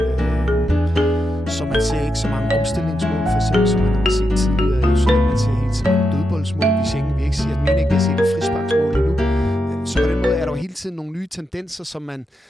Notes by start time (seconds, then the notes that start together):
Already playing: C2 C3 A4
0.18 E3 A#3 D4
0.48 G#4
0.68 E2 E3 B3 D4 G#4
0.95 B3 D4 G#4
1.46 C#4 E4
1.71 A1 A2 A4 E5
1.90 G#5
2.24 G#3 C#4 E4
2.51 C#5
2.74 E2 E3
3.01 G#3 C#4 E4
3.26 A1 F#5
3.52 F#3 B3 D4 G#4
3.77 G#1 G#2
4.06 F#4
4.30 F#3 B3 D4
4.59 F#4
4.80 C#2 C#3 A3 B3 F4
4.84 F4
5.06 A3 B3 F4 B4 B5
5.32 G#1
5.82 F#2 F#3 A3 E4 G#4 C#5
6.61 A3 E4 G#4 E5
6.86 C#2 C#3
7.37 C#2 A3 E4 G#4
7.67 C#5
7.89 F#2 F#3 A#3 E4 G4
8.18 A#4
8.41 A#3 E4 G4 G5
8.71 A#4
8.93 C#2 C#3 G4
9.18 A#3 E4 G4
9.43 F#2
9.95 B1 B3 D4 A4 C#5
10.24 B4